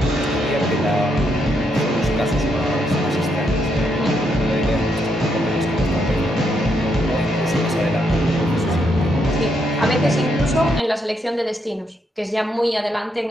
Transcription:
0.01 0.47 D2 loud
0.01 1.45 D3 medium
0.01 1.47 A3 loud
0.01 kick loud
0.01 crash loud
0.05 1.45 D4 loud
0.30 crash medium
0.60 0.82 F#2 medium
0.60 snare loud
0.60 crash medium
0.88 1.11 A2 medium
0.88 crash medium
1.17 1.62 B2 medium
1.17 kick loud
1.17 crash medium
1.46 1.74 D3 medium
1.46 1.76 A3 medium
1.46 1.73 D4 medium
1.46 kick medium
1.46 crash medium
1.75 1.98 B2 medium
1.75 2.31 D3 medium
1.75 2.33 A3 medium
1.75 2.33 D4 medium
1.75 snare loud
1.75 crash medium
2.03 2.26 A2 medium
2.03 kick medium
2.03 crash medium
2.32 2.78 D2 medium
2.32 3.75 D3 loud
2.32 3.78 A3 loud
2.32 3.76 D4 loud
2.32 kick loud
2.32 crash medium
2.61 snare soft
2.61 crash medium
2.89 3.35 F#2 loud
2.89 snare loud
2.89 crash medium
3.19 crash medium
3.47 3.93 A2 medium
3.47 kick loud
3.47 crash medium
3.77 4.04 D3 medium
3.77 4.07 A3 medium
3.77 4.04 D4 medium
3.77 kick medium
3.77 crash medium
4.05 4.50 B1 loud
4.05 4.62 D3 medium
4.05 4.64 A3 medium
4.05 4.63 D4 medium
4.05 snare loud
4.05 crash medium
4.35 kick medium
4.35 crash medium
4.63 5.08 A1 loud
4.63 6.05 A2 loud
4.63 6.06 E3 loud
4.63 6.07 A3 loud
4.63 kick loud
4.63 crash loud
4.92 snare soft
4.92 crash medium
5.20 5.43 C#2 loud
5.20 snare loud
5.20 crash medium
5.49 5.72 E2 medium
5.49 crash medium
5.77 6.23 F#2 loud
5.77 kick loud
5.77 crash medium
6.07 6.35 A2 medium
6.07 6.35 E3 medium
6.07 6.38 A3 medium
6.07 kick medium
6.07 crash medium
6.35 6.58 G2 loud
6.35 6.92 A2 medium
6.35 6.93 E3 medium
6.35 6.96 A3 medium
6.35 snare loud
6.35 crash loud
6.65 6.88 E2 medium
6.65 kick medium
6.65 crash medium
6.94 7.39 A1 loud
6.94 8.36 A2 loud
6.94 8.37 E3 loud
6.94 8.37 A3 loud
6.94 kick loud
6.94 crash medium
7.23 snare soft
7.23 crash medium
7.51 7.96 C#2 medium
7.51 snare loud
7.51 crash medium
7.81 crash medium
8.09 8.54 E2 medium
8.09 kick loud
8.09 snare medium
8.26 snare medium
8.37 8.65 A2 medium
8.37 8.66 E3 medium
8.37 8.69 A3 medium
8.37 high tom medium
8.53 high tom medium
8.66 9.12 E2 medium
8.66 9.22 A2 medium
8.66 9.23 E3 medium
8.66 9.26 A3 medium
8.66 mid tom loud
8.82 mid tom medium
8.96 floor tom loud
9.11 floor tom loud
9.24 9.69 D2 loud
9.24 10.66 D3 loud
9.24 10.67 A3 medium
9.24 10.68 D4 loud
9.24 kick loud
9.24 crash loud
9.54 crash medium
9.82 10.04 F#2 loud
9.82 snare loud
9.82 crash medium
10.10 10.33 A2 medium
10.10 crash medium
10.39 10.80 B2 medium
10.39 kick loud
10.39 crash medium
10.68 10.80 D3 medium
10.68 10.80 A3 medium
10.68 10.80 D4 medium
10.68 kick medium
10.68 crash medium

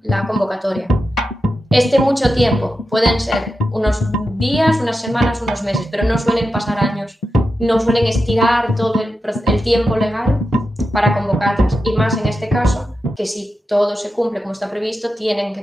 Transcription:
0.09 taiko low-mid medium
0.09 taiko high soft
0.23 taiko high soft
0.36 taiko high medium
0.36 high woodblock soft
0.76 taiko high soft
0.90 taiko loud
0.90 taiko low-mid medium
0.90 taiko mid medium
0.90 taiko high medium
0.90 high woodblock soft
1.17 taiko rim medium
1.17 taiko high soft
1.31 taiko high soft
1.44 taiko low-mid medium
1.44 taiko mid medium
1.44 taiko high medium
1.44 high woodblock soft
1.71 taiko low-mid medium
1.71 taiko mid medium
1.71 taiko high soft
1.85 taiko high medium
1.98 taiko low-mid medium
1.98 taiko mid medium
1.98 taiko high medium
1.98 high woodblock medium
2.25 taiko medium
2.25 taiko low-mid medium
2.25 taiko mid medium
2.25 taiko high soft
2.39 taiko low-mid medium
2.39 taiko mid medium
2.39 taiko high medium
2.52 taiko low-mid medium
2.52 taiko mid loud
2.52 taiko high medium
2.52 high woodblock soft
2.79 taiko high soft
2.93 taiko high medium
3.06 taiko rim medium
3.06 taiko loud
3.06 taiko high medium
3.06 high woodblock soft
3.32 taiko rim medium
3.32 taiko high soft
3.47 taiko high medium
3.60 taiko low-mid medium
3.60 taiko high medium
3.60 high woodblock soft
3.86 taiko medium
3.86 taiko high medium
4.01 taiko low-mid medium
4.01 taiko high medium
4.14 taiko low-mid medium
4.14 taiko high medium
4.14 high woodblock medium
4.27 taiko low-mid medium
4.40 taiko low-mid medium
4.40 taiko high soft
4.53 taiko low-mid medium
4.53 taiko high soft
4.67 taiko low-mid loud
4.67 taiko high medium
4.67 high woodblock soft
5.07 taiko high soft
5.21 taiko rim medium
5.21 taiko loud
5.21 taiko high medium
5.21 high woodblock medium
5.48 taiko rim medium
5.48 taiko high soft
5.74 taiko mid medium
5.74 taiko high medium
5.74 high woodblock soft
6.02 taiko medium
6.02 taiko high soft
6.15 taiko mid medium
6.15 taiko high medium
6.28 taiko mid medium
6.28 taiko high medium
6.28 high woodblock medium
6.41 taiko mid medium
6.55 taiko mid medium
6.55 taiko high medium
6.68 taiko mid medium
6.68 taiko high medium
6.81 taiko mid loud
6.81 taiko high medium
6.81 high woodblock soft
7.23 taiko high medium
7.35 taiko loud
7.35 taiko low-mid loud
7.35 taiko high medium
7.35 high woodblock medium
7.63 taiko high medium
7.76 taiko high medium
7.88 taiko low-mid medium
7.88 taiko high medium
7.88 high woodblock soft
8.02 taiko low-mid medium
8.15 taiko medium
8.15 taiko low-mid medium
8.15 taiko high medium
8.29 taiko low-mid medium
8.29 taiko high medium
8.41 taiko high medium
8.41 high woodblock medium
8.69 taiko low-mid loud
8.69 taiko high medium
8.82 taiko high medium
8.94 taiko high medium
8.94 high woodblock soft
9.35 taiko high medium
9.47 taiko loud
9.47 taiko low-mid loud
9.47 taiko mid loud
9.47 taiko high medium
9.47 high woodblock medium
9.75 taiko high medium
9.87 taiko low-mid loud
9.87 taiko mid loud
9.87 taiko high medium
10.01 taiko high medium
10.01 high woodblock soft
10.27 taiko medium
10.27 taiko low-mid loud
10.27 taiko mid medium
10.27 taiko high medium
10.41 taiko high medium
10.53 taiko low-mid loud
10.53 taiko mid loud
10.53 taiko high medium
10.53 high woodblock medium
10.80 taiko medium
10.80 taiko high medium
10.94 taiko high medium
11.06 taiko low-mid loud
11.06 taiko mid loud
11.06 taiko high medium
11.06 high woodblock soft
11.33 taiko low-mid loud
11.33 taiko mid loud
11.33 taiko high soft
11.47 taiko high medium
11.59 taiko loud
11.59 taiko high medium
11.59 high woodblock medium
11.72 taiko low-mid loud
11.72 taiko mid medium
11.86 taiko high medium
11.86 high woodblock soft
11.98 taiko low-mid loud
11.98 taiko mid loud
11.98 taiko high medium
12.13 taiko high medium
12.13 high woodblock soft
12.25 taiko low-mid loud
12.25 taiko mid loud
12.51 taiko low-mid loud
12.51 taiko mid medium
12.51 taiko high medium
12.65 taiko loud
12.65 taiko low-mid medium
12.65 taiko mid loud
12.65 taiko high medium
12.65 high woodblock soft
13.05 taiko low-mid medium
13.05 taiko mid medium
13.05 taiko high medium

